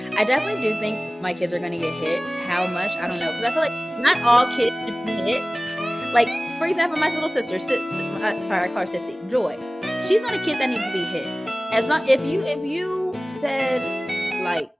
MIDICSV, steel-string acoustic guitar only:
0, 0, Header, 1, 2, 480
1, 0, Start_track
1, 0, Tempo, 472441
1, 376, Time_signature, 4, 2, 24, 8
1, 14834, End_track
2, 0, Start_track
2, 0, Title_t, "Steel-string acoustic guitar"
2, 0, Program_c, 0, 25
2, 0, Note_on_c, 0, 47, 74
2, 0, Note_on_c, 0, 54, 79
2, 0, Note_on_c, 0, 59, 71
2, 0, Note_on_c, 0, 63, 83
2, 0, Note_on_c, 0, 66, 95
2, 124, Note_off_c, 0, 66, 0
2, 136, Note_on_c, 0, 66, 55
2, 137, Note_off_c, 0, 47, 0
2, 139, Note_off_c, 0, 54, 0
2, 145, Note_off_c, 0, 59, 0
2, 146, Note_off_c, 0, 63, 0
2, 168, Note_on_c, 0, 59, 43
2, 361, Note_on_c, 0, 40, 74
2, 365, Note_off_c, 0, 59, 0
2, 373, Note_on_c, 0, 47, 65
2, 376, Note_off_c, 0, 66, 0
2, 376, Note_on_c, 0, 52, 72
2, 378, Note_on_c, 0, 59, 76
2, 383, Note_on_c, 0, 62, 75
2, 386, Note_on_c, 0, 68, 91
2, 587, Note_off_c, 0, 68, 0
2, 599, Note_on_c, 0, 68, 55
2, 600, Note_off_c, 0, 62, 0
2, 607, Note_off_c, 0, 40, 0
2, 612, Note_on_c, 0, 62, 45
2, 613, Note_off_c, 0, 47, 0
2, 613, Note_off_c, 0, 59, 0
2, 615, Note_off_c, 0, 52, 0
2, 625, Note_on_c, 0, 59, 44
2, 632, Note_on_c, 0, 52, 44
2, 830, Note_off_c, 0, 52, 0
2, 834, Note_off_c, 0, 59, 0
2, 837, Note_on_c, 0, 40, 73
2, 840, Note_on_c, 0, 47, 68
2, 842, Note_on_c, 0, 52, 72
2, 843, Note_off_c, 0, 62, 0
2, 846, Note_off_c, 0, 68, 0
2, 846, Note_on_c, 0, 59, 67
2, 855, Note_on_c, 0, 62, 73
2, 857, Note_on_c, 0, 68, 72
2, 1068, Note_off_c, 0, 68, 0
2, 1074, Note_off_c, 0, 62, 0
2, 1080, Note_on_c, 0, 68, 54
2, 1085, Note_off_c, 0, 40, 0
2, 1086, Note_off_c, 0, 47, 0
2, 1086, Note_on_c, 0, 62, 48
2, 1087, Note_off_c, 0, 52, 0
2, 1089, Note_off_c, 0, 59, 0
2, 1101, Note_on_c, 0, 59, 44
2, 1109, Note_on_c, 0, 52, 44
2, 1311, Note_off_c, 0, 52, 0
2, 1323, Note_on_c, 0, 52, 63
2, 1325, Note_off_c, 0, 59, 0
2, 1326, Note_off_c, 0, 68, 0
2, 1329, Note_off_c, 0, 62, 0
2, 1337, Note_on_c, 0, 59, 62
2, 1341, Note_on_c, 0, 62, 63
2, 1357, Note_on_c, 0, 68, 70
2, 1550, Note_off_c, 0, 68, 0
2, 1563, Note_on_c, 0, 68, 49
2, 1565, Note_off_c, 0, 62, 0
2, 1567, Note_off_c, 0, 52, 0
2, 1574, Note_off_c, 0, 59, 0
2, 1577, Note_on_c, 0, 62, 44
2, 1585, Note_on_c, 0, 59, 44
2, 1598, Note_on_c, 0, 52, 34
2, 1801, Note_off_c, 0, 59, 0
2, 1804, Note_on_c, 0, 47, 82
2, 1805, Note_off_c, 0, 52, 0
2, 1805, Note_off_c, 0, 62, 0
2, 1806, Note_off_c, 0, 68, 0
2, 1806, Note_on_c, 0, 40, 77
2, 1814, Note_on_c, 0, 59, 77
2, 1817, Note_on_c, 0, 52, 78
2, 1817, Note_on_c, 0, 62, 77
2, 1827, Note_on_c, 0, 68, 93
2, 2027, Note_off_c, 0, 68, 0
2, 2039, Note_on_c, 0, 68, 51
2, 2042, Note_off_c, 0, 62, 0
2, 2047, Note_off_c, 0, 47, 0
2, 2048, Note_off_c, 0, 40, 0
2, 2052, Note_off_c, 0, 59, 0
2, 2053, Note_off_c, 0, 52, 0
2, 2055, Note_on_c, 0, 62, 55
2, 2065, Note_on_c, 0, 59, 47
2, 2076, Note_on_c, 0, 52, 50
2, 2270, Note_off_c, 0, 52, 0
2, 2272, Note_on_c, 0, 45, 80
2, 2273, Note_off_c, 0, 59, 0
2, 2282, Note_on_c, 0, 52, 74
2, 2284, Note_off_c, 0, 68, 0
2, 2285, Note_on_c, 0, 59, 92
2, 2291, Note_off_c, 0, 62, 0
2, 2295, Note_on_c, 0, 61, 76
2, 2295, Note_on_c, 0, 64, 81
2, 2502, Note_off_c, 0, 64, 0
2, 2513, Note_off_c, 0, 61, 0
2, 2514, Note_on_c, 0, 64, 56
2, 2520, Note_off_c, 0, 45, 0
2, 2526, Note_off_c, 0, 52, 0
2, 2526, Note_on_c, 0, 61, 51
2, 2527, Note_off_c, 0, 59, 0
2, 2542, Note_on_c, 0, 59, 49
2, 2739, Note_on_c, 0, 52, 50
2, 2742, Note_off_c, 0, 59, 0
2, 2754, Note_on_c, 0, 59, 51
2, 2757, Note_off_c, 0, 61, 0
2, 2762, Note_off_c, 0, 64, 0
2, 2769, Note_on_c, 0, 61, 56
2, 2775, Note_on_c, 0, 64, 66
2, 2983, Note_off_c, 0, 64, 0
2, 2994, Note_off_c, 0, 52, 0
2, 2995, Note_on_c, 0, 64, 42
2, 3001, Note_off_c, 0, 59, 0
2, 3005, Note_off_c, 0, 61, 0
2, 3017, Note_on_c, 0, 61, 37
2, 3037, Note_on_c, 0, 59, 37
2, 3236, Note_on_c, 0, 45, 73
2, 3237, Note_off_c, 0, 59, 0
2, 3237, Note_off_c, 0, 61, 0
2, 3242, Note_off_c, 0, 64, 0
2, 3247, Note_on_c, 0, 52, 73
2, 3249, Note_on_c, 0, 59, 85
2, 3249, Note_on_c, 0, 61, 85
2, 3257, Note_on_c, 0, 64, 88
2, 3460, Note_off_c, 0, 64, 0
2, 3472, Note_on_c, 0, 64, 43
2, 3478, Note_off_c, 0, 61, 0
2, 3482, Note_off_c, 0, 45, 0
2, 3487, Note_off_c, 0, 52, 0
2, 3488, Note_off_c, 0, 59, 0
2, 3491, Note_on_c, 0, 61, 38
2, 3507, Note_on_c, 0, 59, 32
2, 3702, Note_on_c, 0, 52, 63
2, 3713, Note_off_c, 0, 59, 0
2, 3716, Note_off_c, 0, 61, 0
2, 3720, Note_off_c, 0, 64, 0
2, 3725, Note_on_c, 0, 59, 58
2, 3728, Note_on_c, 0, 61, 62
2, 3745, Note_on_c, 0, 64, 58
2, 3933, Note_off_c, 0, 64, 0
2, 3945, Note_on_c, 0, 64, 48
2, 3951, Note_off_c, 0, 61, 0
2, 3955, Note_off_c, 0, 52, 0
2, 3963, Note_on_c, 0, 61, 44
2, 3966, Note_off_c, 0, 59, 0
2, 3979, Note_on_c, 0, 59, 40
2, 4196, Note_off_c, 0, 64, 0
2, 4196, Note_on_c, 0, 40, 72
2, 4201, Note_on_c, 0, 47, 76
2, 4202, Note_off_c, 0, 59, 0
2, 4205, Note_off_c, 0, 61, 0
2, 4206, Note_on_c, 0, 52, 85
2, 4206, Note_on_c, 0, 56, 88
2, 4216, Note_on_c, 0, 59, 78
2, 4218, Note_on_c, 0, 64, 84
2, 4416, Note_off_c, 0, 64, 0
2, 4428, Note_on_c, 0, 64, 61
2, 4432, Note_off_c, 0, 59, 0
2, 4441, Note_off_c, 0, 56, 0
2, 4442, Note_off_c, 0, 40, 0
2, 4444, Note_off_c, 0, 47, 0
2, 4444, Note_on_c, 0, 59, 57
2, 4447, Note_off_c, 0, 52, 0
2, 4453, Note_on_c, 0, 56, 48
2, 4465, Note_on_c, 0, 52, 48
2, 4649, Note_off_c, 0, 52, 0
2, 4661, Note_on_c, 0, 52, 53
2, 4665, Note_off_c, 0, 56, 0
2, 4677, Note_on_c, 0, 56, 61
2, 4678, Note_off_c, 0, 64, 0
2, 4679, Note_off_c, 0, 59, 0
2, 4691, Note_on_c, 0, 59, 58
2, 4700, Note_on_c, 0, 64, 61
2, 4877, Note_off_c, 0, 64, 0
2, 4889, Note_on_c, 0, 64, 49
2, 4893, Note_off_c, 0, 59, 0
2, 4906, Note_off_c, 0, 56, 0
2, 4906, Note_on_c, 0, 59, 54
2, 4914, Note_off_c, 0, 52, 0
2, 4918, Note_on_c, 0, 56, 47
2, 4926, Note_on_c, 0, 52, 42
2, 5137, Note_off_c, 0, 52, 0
2, 5142, Note_off_c, 0, 56, 0
2, 5142, Note_on_c, 0, 40, 77
2, 5145, Note_on_c, 0, 47, 72
2, 5146, Note_off_c, 0, 59, 0
2, 5149, Note_off_c, 0, 64, 0
2, 5149, Note_on_c, 0, 52, 76
2, 5154, Note_on_c, 0, 56, 81
2, 5158, Note_on_c, 0, 59, 93
2, 5161, Note_on_c, 0, 64, 88
2, 5368, Note_off_c, 0, 64, 0
2, 5381, Note_on_c, 0, 64, 50
2, 5388, Note_off_c, 0, 59, 0
2, 5395, Note_off_c, 0, 40, 0
2, 5397, Note_off_c, 0, 47, 0
2, 5397, Note_off_c, 0, 56, 0
2, 5399, Note_off_c, 0, 52, 0
2, 5400, Note_on_c, 0, 59, 41
2, 5409, Note_on_c, 0, 56, 38
2, 5422, Note_on_c, 0, 52, 35
2, 5610, Note_off_c, 0, 52, 0
2, 5622, Note_on_c, 0, 52, 60
2, 5629, Note_off_c, 0, 56, 0
2, 5632, Note_off_c, 0, 59, 0
2, 5635, Note_off_c, 0, 64, 0
2, 5642, Note_on_c, 0, 56, 60
2, 5644, Note_on_c, 0, 59, 61
2, 5661, Note_on_c, 0, 64, 66
2, 5853, Note_off_c, 0, 64, 0
2, 5861, Note_off_c, 0, 59, 0
2, 5865, Note_on_c, 0, 64, 48
2, 5873, Note_on_c, 0, 59, 53
2, 5875, Note_off_c, 0, 52, 0
2, 5876, Note_off_c, 0, 56, 0
2, 5889, Note_on_c, 0, 56, 53
2, 5899, Note_on_c, 0, 52, 42
2, 6091, Note_off_c, 0, 52, 0
2, 6099, Note_on_c, 0, 45, 90
2, 6100, Note_off_c, 0, 59, 0
2, 6103, Note_on_c, 0, 52, 80
2, 6108, Note_off_c, 0, 56, 0
2, 6112, Note_on_c, 0, 59, 74
2, 6113, Note_off_c, 0, 64, 0
2, 6116, Note_on_c, 0, 61, 77
2, 6125, Note_on_c, 0, 64, 87
2, 6326, Note_off_c, 0, 64, 0
2, 6338, Note_on_c, 0, 64, 63
2, 6346, Note_off_c, 0, 61, 0
2, 6354, Note_off_c, 0, 45, 0
2, 6356, Note_off_c, 0, 52, 0
2, 6356, Note_off_c, 0, 59, 0
2, 6358, Note_on_c, 0, 61, 51
2, 6368, Note_on_c, 0, 59, 46
2, 6571, Note_on_c, 0, 52, 56
2, 6573, Note_off_c, 0, 59, 0
2, 6585, Note_on_c, 0, 59, 62
2, 6586, Note_off_c, 0, 61, 0
2, 6594, Note_off_c, 0, 64, 0
2, 6598, Note_on_c, 0, 61, 62
2, 6613, Note_on_c, 0, 64, 60
2, 6801, Note_off_c, 0, 64, 0
2, 6813, Note_on_c, 0, 64, 50
2, 6822, Note_off_c, 0, 61, 0
2, 6831, Note_off_c, 0, 52, 0
2, 6835, Note_on_c, 0, 61, 45
2, 6837, Note_off_c, 0, 59, 0
2, 6851, Note_on_c, 0, 59, 40
2, 7069, Note_on_c, 0, 45, 77
2, 7072, Note_off_c, 0, 59, 0
2, 7072, Note_off_c, 0, 64, 0
2, 7075, Note_on_c, 0, 52, 88
2, 7076, Note_off_c, 0, 61, 0
2, 7084, Note_on_c, 0, 59, 90
2, 7088, Note_on_c, 0, 61, 89
2, 7094, Note_on_c, 0, 64, 93
2, 7301, Note_off_c, 0, 64, 0
2, 7313, Note_on_c, 0, 64, 44
2, 7320, Note_off_c, 0, 45, 0
2, 7322, Note_off_c, 0, 61, 0
2, 7323, Note_off_c, 0, 52, 0
2, 7328, Note_off_c, 0, 59, 0
2, 7335, Note_on_c, 0, 61, 41
2, 7345, Note_on_c, 0, 59, 37
2, 7562, Note_off_c, 0, 64, 0
2, 7565, Note_on_c, 0, 52, 59
2, 7567, Note_off_c, 0, 59, 0
2, 7573, Note_off_c, 0, 61, 0
2, 7580, Note_on_c, 0, 59, 66
2, 7590, Note_on_c, 0, 61, 60
2, 7600, Note_on_c, 0, 64, 69
2, 7792, Note_off_c, 0, 64, 0
2, 7805, Note_on_c, 0, 64, 55
2, 7809, Note_off_c, 0, 52, 0
2, 7816, Note_off_c, 0, 59, 0
2, 7817, Note_off_c, 0, 61, 0
2, 7829, Note_on_c, 0, 61, 48
2, 7840, Note_on_c, 0, 59, 52
2, 8036, Note_on_c, 0, 50, 91
2, 8049, Note_off_c, 0, 64, 0
2, 8051, Note_on_c, 0, 54, 90
2, 8052, Note_off_c, 0, 59, 0
2, 8056, Note_off_c, 0, 61, 0
2, 8056, Note_on_c, 0, 57, 85
2, 8060, Note_on_c, 0, 62, 89
2, 8067, Note_on_c, 0, 64, 92
2, 8272, Note_off_c, 0, 64, 0
2, 8284, Note_off_c, 0, 50, 0
2, 8284, Note_on_c, 0, 64, 62
2, 8292, Note_off_c, 0, 54, 0
2, 8294, Note_off_c, 0, 57, 0
2, 8297, Note_off_c, 0, 62, 0
2, 8308, Note_on_c, 0, 62, 56
2, 8318, Note_on_c, 0, 57, 51
2, 8509, Note_on_c, 0, 54, 66
2, 8511, Note_off_c, 0, 57, 0
2, 8523, Note_on_c, 0, 57, 70
2, 8525, Note_off_c, 0, 62, 0
2, 8529, Note_off_c, 0, 64, 0
2, 8537, Note_on_c, 0, 62, 71
2, 8546, Note_on_c, 0, 64, 80
2, 8738, Note_off_c, 0, 64, 0
2, 8750, Note_on_c, 0, 64, 55
2, 8756, Note_off_c, 0, 62, 0
2, 8761, Note_off_c, 0, 54, 0
2, 8768, Note_off_c, 0, 57, 0
2, 8768, Note_on_c, 0, 62, 53
2, 8788, Note_on_c, 0, 57, 49
2, 8994, Note_on_c, 0, 54, 91
2, 8996, Note_off_c, 0, 57, 0
2, 9000, Note_on_c, 0, 58, 88
2, 9002, Note_off_c, 0, 64, 0
2, 9005, Note_off_c, 0, 62, 0
2, 9009, Note_on_c, 0, 61, 110
2, 9013, Note_on_c, 0, 64, 98
2, 9227, Note_off_c, 0, 64, 0
2, 9240, Note_on_c, 0, 64, 52
2, 9244, Note_off_c, 0, 54, 0
2, 9247, Note_off_c, 0, 58, 0
2, 9248, Note_off_c, 0, 61, 0
2, 9260, Note_on_c, 0, 61, 49
2, 9273, Note_on_c, 0, 58, 47
2, 9476, Note_on_c, 0, 54, 69
2, 9480, Note_off_c, 0, 58, 0
2, 9487, Note_off_c, 0, 64, 0
2, 9492, Note_on_c, 0, 58, 74
2, 9494, Note_off_c, 0, 61, 0
2, 9506, Note_on_c, 0, 61, 67
2, 9512, Note_on_c, 0, 64, 70
2, 9718, Note_off_c, 0, 64, 0
2, 9726, Note_off_c, 0, 54, 0
2, 9731, Note_on_c, 0, 64, 59
2, 9734, Note_off_c, 0, 58, 0
2, 9735, Note_off_c, 0, 61, 0
2, 9747, Note_on_c, 0, 61, 58
2, 9766, Note_on_c, 0, 58, 58
2, 9973, Note_off_c, 0, 64, 0
2, 9975, Note_on_c, 0, 47, 71
2, 9980, Note_on_c, 0, 54, 81
2, 9981, Note_off_c, 0, 61, 0
2, 9984, Note_off_c, 0, 58, 0
2, 9988, Note_on_c, 0, 59, 88
2, 9998, Note_on_c, 0, 66, 93
2, 9999, Note_on_c, 0, 63, 78
2, 10194, Note_off_c, 0, 66, 0
2, 10206, Note_on_c, 0, 66, 53
2, 10214, Note_off_c, 0, 63, 0
2, 10215, Note_off_c, 0, 47, 0
2, 10218, Note_off_c, 0, 54, 0
2, 10222, Note_off_c, 0, 59, 0
2, 10227, Note_on_c, 0, 63, 55
2, 10246, Note_on_c, 0, 59, 51
2, 10444, Note_off_c, 0, 59, 0
2, 10444, Note_on_c, 0, 47, 74
2, 10451, Note_off_c, 0, 66, 0
2, 10455, Note_off_c, 0, 63, 0
2, 10455, Note_on_c, 0, 54, 79
2, 10456, Note_on_c, 0, 59, 81
2, 10465, Note_on_c, 0, 66, 84
2, 10467, Note_on_c, 0, 63, 80
2, 10674, Note_off_c, 0, 66, 0
2, 10686, Note_on_c, 0, 66, 53
2, 10690, Note_off_c, 0, 47, 0
2, 10695, Note_off_c, 0, 54, 0
2, 10696, Note_off_c, 0, 59, 0
2, 10696, Note_off_c, 0, 63, 0
2, 10709, Note_on_c, 0, 63, 52
2, 10719, Note_on_c, 0, 59, 51
2, 10927, Note_off_c, 0, 59, 0
2, 10927, Note_on_c, 0, 54, 60
2, 10931, Note_off_c, 0, 66, 0
2, 10939, Note_off_c, 0, 63, 0
2, 10939, Note_on_c, 0, 59, 58
2, 10951, Note_on_c, 0, 63, 69
2, 10962, Note_on_c, 0, 66, 80
2, 11157, Note_off_c, 0, 66, 0
2, 11169, Note_on_c, 0, 66, 47
2, 11171, Note_off_c, 0, 54, 0
2, 11177, Note_off_c, 0, 59, 0
2, 11181, Note_off_c, 0, 63, 0
2, 11193, Note_on_c, 0, 63, 42
2, 11207, Note_on_c, 0, 59, 37
2, 11412, Note_off_c, 0, 66, 0
2, 11416, Note_off_c, 0, 59, 0
2, 11418, Note_on_c, 0, 47, 76
2, 11419, Note_off_c, 0, 63, 0
2, 11424, Note_on_c, 0, 54, 86
2, 11428, Note_on_c, 0, 59, 84
2, 11432, Note_on_c, 0, 63, 82
2, 11438, Note_on_c, 0, 66, 83
2, 11641, Note_off_c, 0, 66, 0
2, 11645, Note_on_c, 0, 69, 53
2, 11651, Note_off_c, 0, 59, 0
2, 11657, Note_off_c, 0, 47, 0
2, 11659, Note_off_c, 0, 63, 0
2, 11660, Note_off_c, 0, 54, 0
2, 11663, Note_on_c, 0, 59, 51
2, 11678, Note_on_c, 0, 57, 44
2, 11887, Note_on_c, 0, 45, 77
2, 11890, Note_off_c, 0, 69, 0
2, 11891, Note_off_c, 0, 57, 0
2, 11893, Note_on_c, 0, 52, 79
2, 11899, Note_off_c, 0, 59, 0
2, 11904, Note_on_c, 0, 57, 84
2, 11908, Note_on_c, 0, 69, 96
2, 11910, Note_on_c, 0, 59, 90
2, 12107, Note_off_c, 0, 69, 0
2, 12119, Note_on_c, 0, 69, 63
2, 12131, Note_off_c, 0, 45, 0
2, 12133, Note_off_c, 0, 59, 0
2, 12134, Note_off_c, 0, 52, 0
2, 12140, Note_off_c, 0, 57, 0
2, 12145, Note_on_c, 0, 59, 56
2, 12154, Note_on_c, 0, 57, 50
2, 12367, Note_off_c, 0, 69, 0
2, 12372, Note_on_c, 0, 45, 80
2, 12373, Note_off_c, 0, 57, 0
2, 12376, Note_on_c, 0, 52, 95
2, 12380, Note_off_c, 0, 59, 0
2, 12386, Note_on_c, 0, 57, 85
2, 12394, Note_on_c, 0, 59, 100
2, 12397, Note_on_c, 0, 69, 102
2, 12613, Note_off_c, 0, 69, 0
2, 12614, Note_off_c, 0, 45, 0
2, 12616, Note_off_c, 0, 52, 0
2, 12620, Note_off_c, 0, 57, 0
2, 12625, Note_off_c, 0, 59, 0
2, 12625, Note_on_c, 0, 69, 64
2, 12642, Note_on_c, 0, 59, 54
2, 12662, Note_on_c, 0, 57, 49
2, 12859, Note_on_c, 0, 52, 64
2, 12860, Note_off_c, 0, 69, 0
2, 12861, Note_off_c, 0, 57, 0
2, 12868, Note_off_c, 0, 59, 0
2, 12873, Note_on_c, 0, 57, 76
2, 12883, Note_on_c, 0, 59, 82
2, 12894, Note_on_c, 0, 69, 78
2, 13092, Note_off_c, 0, 69, 0
2, 13097, Note_off_c, 0, 52, 0
2, 13104, Note_off_c, 0, 57, 0
2, 13104, Note_on_c, 0, 69, 55
2, 13109, Note_off_c, 0, 59, 0
2, 13122, Note_on_c, 0, 59, 46
2, 13139, Note_on_c, 0, 57, 40
2, 13337, Note_off_c, 0, 57, 0
2, 13337, Note_on_c, 0, 45, 82
2, 13339, Note_off_c, 0, 69, 0
2, 13347, Note_on_c, 0, 52, 92
2, 13348, Note_off_c, 0, 59, 0
2, 13349, Note_on_c, 0, 57, 82
2, 13358, Note_on_c, 0, 59, 103
2, 13364, Note_on_c, 0, 69, 97
2, 13559, Note_off_c, 0, 69, 0
2, 13571, Note_on_c, 0, 69, 69
2, 13575, Note_off_c, 0, 45, 0
2, 13581, Note_off_c, 0, 52, 0
2, 13582, Note_off_c, 0, 57, 0
2, 13584, Note_off_c, 0, 59, 0
2, 13596, Note_on_c, 0, 59, 52
2, 13609, Note_on_c, 0, 57, 48
2, 13813, Note_off_c, 0, 69, 0
2, 13813, Note_on_c, 0, 44, 80
2, 13816, Note_off_c, 0, 59, 0
2, 13823, Note_on_c, 0, 52, 94
2, 13824, Note_off_c, 0, 57, 0
2, 13824, Note_on_c, 0, 54, 87
2, 13828, Note_on_c, 0, 59, 81
2, 13834, Note_on_c, 0, 64, 84
2, 13838, Note_on_c, 0, 68, 89
2, 14037, Note_off_c, 0, 68, 0
2, 14048, Note_off_c, 0, 64, 0
2, 14050, Note_on_c, 0, 68, 59
2, 14053, Note_off_c, 0, 44, 0
2, 14059, Note_off_c, 0, 52, 0
2, 14059, Note_off_c, 0, 54, 0
2, 14060, Note_on_c, 0, 64, 54
2, 14061, Note_off_c, 0, 59, 0
2, 14073, Note_on_c, 0, 59, 50
2, 14083, Note_on_c, 0, 54, 56
2, 14282, Note_off_c, 0, 54, 0
2, 14289, Note_on_c, 0, 44, 80
2, 14290, Note_off_c, 0, 64, 0
2, 14292, Note_off_c, 0, 59, 0
2, 14292, Note_off_c, 0, 68, 0
2, 14294, Note_on_c, 0, 52, 78
2, 14294, Note_on_c, 0, 54, 82
2, 14302, Note_on_c, 0, 64, 80
2, 14304, Note_on_c, 0, 59, 73
2, 14313, Note_on_c, 0, 68, 84
2, 14524, Note_off_c, 0, 68, 0
2, 14531, Note_off_c, 0, 44, 0
2, 14533, Note_off_c, 0, 52, 0
2, 14534, Note_off_c, 0, 54, 0
2, 14535, Note_off_c, 0, 64, 0
2, 14536, Note_on_c, 0, 68, 59
2, 14539, Note_off_c, 0, 59, 0
2, 14547, Note_on_c, 0, 64, 53
2, 14556, Note_on_c, 0, 59, 48
2, 14561, Note_on_c, 0, 54, 46
2, 14759, Note_off_c, 0, 54, 0
2, 14769, Note_off_c, 0, 59, 0
2, 14771, Note_on_c, 0, 54, 62
2, 14774, Note_off_c, 0, 68, 0
2, 14780, Note_off_c, 0, 64, 0
2, 14781, Note_on_c, 0, 59, 60
2, 14791, Note_on_c, 0, 64, 70
2, 14834, Note_off_c, 0, 54, 0
2, 14834, Note_off_c, 0, 59, 0
2, 14834, Note_off_c, 0, 64, 0
2, 14834, End_track
0, 0, End_of_file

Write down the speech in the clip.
I definitely do think my kids are going to get hit. How much? I don't know. Because I feel like not all kids should be hit. like, for example, my little sister, uh, sorry, I call her Sissy, Joy. She's not a kid that needs to be hit. As mm-hmm. not if you if you said like,